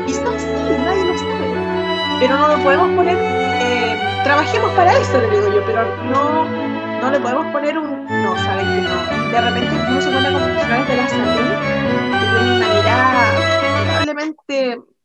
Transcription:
<<
  \new Staff \with { instrumentName = "Violin" } { \time 4/4 \key d \major \tempo 4 = 120 cis''8 e''4 b''4 a''4 b''8~ | b''8 a''8 fis''16 g''16 a''8 fis''2 | g''8 fis''8 e''8 d''8 cis''8 b'8 d''8 b'8 | b'4 a'2 r4 |
a'''8 g'''8 fis'''8 e'''8 d'''8 fis'''8 d'''16 e'''16 fis'''8 | g'''16 fis'''16 e'''8 d'''8 cis'''8 b''16 e'''16 d'''8 cis'''8 b''8 | g'''8 fis'''8 e'''8 d'''8 cis'''8 e'''8 cis'''16 d'''16 e'''8 | }
  \new Staff \with { instrumentName = "Violin" } { \time 4/4 \key d \major cis'2 d'4 e'4 | d'4 d'4 b8 c'8 d'4 | b2. b4 | cis'4 cis'8 e'8 fis'8 e'8 d'8 cis'8 |
a''8 g''8 fis''8 e''8 d''8 fis''8 d''16 e''16 fis''8 | g''16 fis''16 e''8 d''8 cis''8 b'16 e''16 d''8 cis''8 b'8 | g''8 fis''8 e''8 d''8 cis''8 e''8 cis''16 d''16 e''8 | }
  \new Staff \with { instrumentName = "Viola" } { \time 4/4 \key d \major a'2. fis'8 e'8 | d'4 fis'4 a'4 b'8 a'8 | g'1 | e'2.~ e'8 r8 |
a'8 g'8 fis'8 e'8 d'8 fis'8 d'16 e'16 fis'8 | g'16 fis'16 e'8 d'8 cis'8 b16 e'16 d'8 cis'8 b8 | g'8 fis'8 e'8 d'8 cis'8 e'8 cis'16 d'16 e'8 | }
  \new Staff \with { instrumentName = "Cello" } { \clef bass \time 4/4 \key d \major e,2 fis,2 | fis,1 | g,1 | a,2.~ a,8 r8 |
a,8 g,8 fis,8 e,8 d,8 fis,8 d,16 e,16 fis,8 | g,16 fis,16 e,8 d,8 cis,8 b,16 e,16 d,8 cis,8 b,8 | g,4 g,4 g,4 g,4 | }
>>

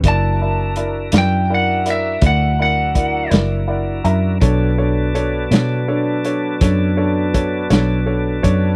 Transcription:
<<
  \new Staff \with { instrumentName = "Lead electric guitar" } { \time 12/8 \key fis \phrygian \tempo 4. = 55 a''4. g''8 fis''8 e''8 fis''8 fis''4 r4. | r1. | }
  \new Staff \with { instrumentName = "Upright piano" } { \time 12/8 \key fis \phrygian <e' ais' d''>8 <e' ais' d''>8 <e' ais' d''>8 <e' ais' d''>8 <e' ais' d''>8 <e' ais' d''>8 <e' ais' d''>8 <e' ais' d''>8 <e' ais' d''>8 <e' ais' d''>8 <e' ais' d'' fis''>8 <e' ais' e'' ais''>8 | <d' a' cis''>8 <d' a' cis''>8 <d' a' cis''>8 <d' a' cis''>8 <d' a' cis''>8 <d' a' cis''>8 <d' a' cis''>8 <d' a' cis''>8 <d' a' cis''>8 <d' a' cis''>8 <d' a' cis''>8 <d' a' cis''>8 | }
  \new Staff \with { instrumentName = "Tonewheel organ" } { \time 12/8 \key fis \phrygian <fis d' e' ais'>1. | <fis b d' a'>1. | }
  \new Staff \with { instrumentName = "Fingered electric bass" } { \clef bass \time 12/8 \key fis \phrygian fis,,4. fis,4. d,4. fis,,4 fis,8 | b,,4. b,4. fis,4. b,,4 fis,8 | }
  \new DrumStaff \with { instrumentName = "Drums" } \drummode { \time 12/8 <hh bd>4 hh8 <hh sn>4 hh8 <hh bd>4 <hh bd>8 <hh sn>4 hh8 | <hh bd>4 hh8 <hh sn>4 hh8 <hh bd sn>4 <hh bd>8 <hh sn>4 <hh bd>8 | }
>>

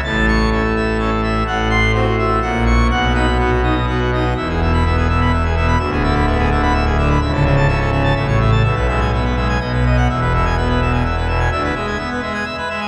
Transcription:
<<
  \new Staff \with { instrumentName = "Pipe organ" } { \time 3/4 \key e \major \tempo 4 = 126 a''8 cis'''8 a'8 e''8 a'8 e''8 | fis''8 c'''8 fis'8 e''8 fis''8 cis'''8 | fis''8 b''8 fis'8 dis''8 fis'8 dis''8 | e''16 gis'16 e''16 b''16 e''16 gis'16 e''16 b''16 e''16 gis'16 e''16 b''16 |
e''16 gis'16 e''16 b''16 e''16 gis'16 e''16 b''16 e''16 gis'16 e''16 b''16 | e''16 a'16 e''16 a''16 e''16 a'16 e''16 a''16 e''16 cis''16 e''16 a''16 | e''16 b'16 e''16 gis''16 e''16 b'16 e''16 gis''16 dis''16 b'16 dis''16 fis''16 | e''16 b'16 e''16 gis''16 e''16 b'16 e''16 gis''16 e''16 b'16 e''16 gis''16 |
e''16 b'16 e''16 gis''16 e''16 b'16 e''16 gis''16 e''16 b'16 e''16 gis''16 | }
  \new Staff \with { instrumentName = "Pipe organ" } { \clef bass \time 3/4 \key e \major << { a,4 cis'16 r8. cis'16 r8. | a,4 c'16 r8. ais,4 | b,8 dis'16 r16 b16 r16 dis'16 r16 b16 r16 dis'16 r16 | e,8 b,8 b8 b,8 r8 b,8 |
d,8 d8 b8 d8 r8 d8 | cis,8 cis8 cis'8 cis8 a,4 | b,8 gis8 b8 gis8 b,4 | e,8 b,8 b8 b,8 r8 b,8 |
d8 gis8 b8 gis8 r8 gis8 | } \\ { a,,2. | a,,2 ais,,4 | b,,2. | e,,2. |
d,,2. | cis,,2 a,,4 | b,,2 b,,4 | e,,2. |
d,8 r2 r8 | } >> }
>>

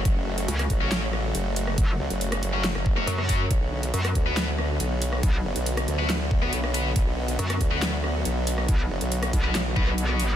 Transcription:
<<
  \new Staff \with { instrumentName = "Distorted electric guitar" } { \time 4/4 \key b \dorian \tempo 4 = 139 r4. r16 <fis cis' fis'>8 r4. r16 | r4. r16 <fis cis' fis'>16 r8. <fis cis' fis'>16 r8 <fis cis' fis'>16 r16 | r4. r16 <b fis' b'>8 r4. r16 | r4. r16 <b fis' b'>16 r8. <b fis' b'>16 r8 <b fis' b'>16 r16 |
r4. r16 <b fis' b'>8 r4. r16 | r4. r16 <b fis' b'>16 r8 <b fis' b'>16 r8 <b fis' b'>16 r8 | }
  \new Staff \with { instrumentName = "Supersaw synth" } { \clef bass \time 4/4 \key b \dorian <cis fis a fis'>1~ | <cis fis a fis'>1 | <d fis b fis'>1~ | <d fis b fis'>1~ |
<d fis b fis'>1~ | <d fis b fis'>1 | }
  \new Staff \with { instrumentName = "Wobble bass" } { \clef bass \time 4/4 \key b \dorian fis,,4 r8 a,,4. fis,,4 | r8 cis,16 fis,,8. fis,,8. fis,,8. r4 | b,,4 r8 d,4. b,,4 | r8 fis,,16 b,,8. d,4. b,,4 |
b,,4 r8 d,4. b,,4 | r8 fis,,16 b,,8. r8 b,,8 r4. | }
  \new Staff \with { instrumentName = "Wobble bass" } { \clef bass \time 4/4 \key b \dorian r4 cis,8 r2 r8 | fis,,8 r2 r8 fis,4 | r4 fis,8 r2 r8 | b,,8 r2. r8 |
r4 fis,8 r2 r8 | b,,8 r4 b,,8 r8 b,,4. | }
  \new DrumStaff \with { instrumentName = "Drums" } \drummode { \time 4/4 <hh bd>8. hh16 hh16 <hh ss>16 <hh bd>8 <hc hh sn>8 ss8 hh8 hho16 ss16 | <hh bd>8. hh16 hh16 <hh ss>16 hho8 <hc hh sn>16 ss16 bd16 ss16 hh16 ss16 <hho bd>8 | <hh bd>8. hh16 hh16 <hh ss>16 <hh bd>8 <hc hh sn>8 ss8 hh8 hho16 ss16 | <hh bd>8. hh16 hh16 <hh ss>16 hh8 <hc hh sn>8 bd16 ss16 hh16 ss16 hho8 |
<hh bd>8. hh16 hh16 <hh ss>16 <hh bd>8 <hc hh sn>8 ss8 hh8 hho16 ss16 | <hh bd>8. hh16 hh16 <hh ss>16 <hho bd>8 <hc hh sn>8 bd16 ss16 hh16 ss16 hho8 | }
>>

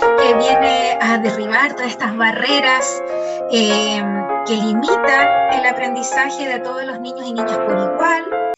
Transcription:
\new Staff \with { instrumentName = "Grand piano" } { \time 2/4 \key f \minor \tempo 4 = 98 << { bes'16 des''16 ees''16 g''16 f''4 | c''4. r8 | aes'16 c''16 des''8 ees''4 | des''4 aes'4 |
bes'16 des''16 f''8 g''4 | aes''4 r4 | \key f \major a16 c'16 d'8 e'4 | } \\ { bes16 des'16 g'16 des'16 bes16 g'16 des'16 g'16 | c16 aes16 f'16 aes16 c16 c'16 e'16 c'16 | f16 c'16 f'16 c'16 f16 f'16 c'16 f'16 | des16 des'16 f'16 des'16 des16 aes16 f'16 des'16 |
bes16 des'16 g'16 des'16 e16 c'16 g'16 c'16 | f16 c'16 f'16 c'16 f16 f'16 c'16 f'16 | f,8 <a' c'' f''>4 <a' c'' f''>8 | } >> }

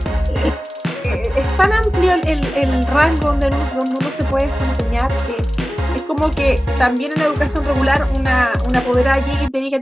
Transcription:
<<
  \new Staff \with { instrumentName = "Grand piano" } { \time 4/4 \key des \major \tempo 4 = 152 ees''8 r16 ees''16 r16 ees''8 r8 des''16 r16 c''4 r16 | ges''8 r16 ges''16 r16 ges''8 r8 f''16 r16 f''4 r16 | f''8 r16 f''16 r16 f''8 r8 ees''16 r16 ees''4 r16 | des''8 r16 des''16 r16 bes'8 r8 aes'16 r16 f'4 r16 |
bes'8 r16 bes'16 r16 bes'8 r8 aes'16 r16 aes'4 r16 | des''8 r16 des''16 r16 des''8 r8 c''16 r16 des''4 r16 | }
  \new Staff \with { instrumentName = "Supersaw synth" } { \time 4/4 \key des \major <des' aes' c'' ges'' bes''>16 r8 <des' aes' c'' ges'' bes''>8 r4 r16 <des' aes' c'' ges'' bes''>4 <des' aes' c'' ges'' bes''>16 r16 | <des' aes' c'' ges'' bes''>16 r8 <des' aes' c'' ges'' bes''>8 r4 r16 <des' aes' c'' ges'' bes''>4 <des' aes' c'' ges'' bes''>16 r16 | <des' aes' c'' f'' bes''>16 r8 <des' aes' c'' f'' bes''>8 r4 r16 <des' aes' c'' f'' bes''>4 <des' aes' c'' f'' bes''>16 r16 | <des' aes' c'' f'' bes''>16 r8 <des' aes' c'' f'' bes''>8 r4 r16 <des' aes' c'' f'' bes''>8 r8 <des' aes' c'' f'' c'''>16 r16 |
<des' des'' f'' aes'' bes''>16 r8 <des' des'' f'' aes'' bes''>8 r4 r16 <des' des'' f'' aes'' bes''>4 <des' des'' f'' aes'' bes''>16 r16 | <des' des'' f'' aes'' bes''>16 r8 <des' des'' f'' aes'' bes''>8 r4 r16 <des' des'' f'' aes'' bes''>4 <des' des'' f'' aes'' bes''>16 r16 | }
  \new Staff \with { instrumentName = "808-style bass" } { \clef bass \time 4/4 \key des \major des,8. des,8 r4 r16 des,4 des,8 | des,8. des,8 r4 r16 des,4 des,8 | des,8. des,8 r4 r16 des,4 des,8 | des,8. des,8 r4 r16 des,8 r8 des,8 |
des,8. des,8 r4 r16 des,4 des,8 | des,8. des,8 r4 r16 des,4 des,8 | }
  \new DrumStaff \with { instrumentName = "Drums" } \drummode { \time 4/4 <hh bd>8 hh8 hh8 hh32 hh32 hh32 hh32 <hh sn>8 hh16 bd16 hh8 hh32 hh32 hh32 hh32 | <hh bd>8 hh8 hh8 <hh bd>32 hh32 hh32 hh32 <hh sn>8 hh8 hh8 hh32 hh32 hh32 hh32 | <hh bd>8 hh8 hh8 hh32 hh32 hh32 hh32 <hh sn>8 hh16 bd16 hh8 hh32 hh32 hh32 hh32 | <hh bd>8 hh8 hh8 <hh bd>32 hh32 hh32 hh32 <hh sn>8 hh8 hh8 <hh bd>32 hh32 hh32 hh32 |
<hh bd cymr>8 hh8 hh8 hh32 hh32 hh32 hh32 <hh sn>8 hh16 bd16 hh8 hh32 hh32 hh32 hh32 | <hh bd cymr>8 hh8 hh8 <hh bd>32 hh32 hh32 hh32 <hh sn>8 hh8 hh8 hh32 hh32 hh16 | }
>>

